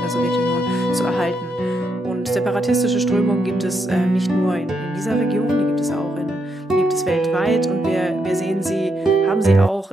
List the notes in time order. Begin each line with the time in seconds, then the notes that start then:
Already playing: B2 D4 B4
0.18 B3
0.66 F#3
0.89 D4
1.13 B3
1.58 F#3
1.81 D4
2.05 B3
2.26 B2
2.68 B3
3.09 F#3
3.49 G3
3.90 F#3
4.29 D4
4.69 D3
5.10 B3
5.49 D4
5.89 E4
6.28 D4
6.70 F#4
7.08 E3
7.46 B3
7.84 E4
8.25 F#4
8.65 E4
9.06 G4
9.44 G2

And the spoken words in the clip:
der Sowjetunion, zu erhalten. Und separatistische Strömungen gibt es äh, nicht nur in, in dieser Region, die gibt es auch in, die gibt es weltweit. Und wir, wir sehen sie, haben sie auch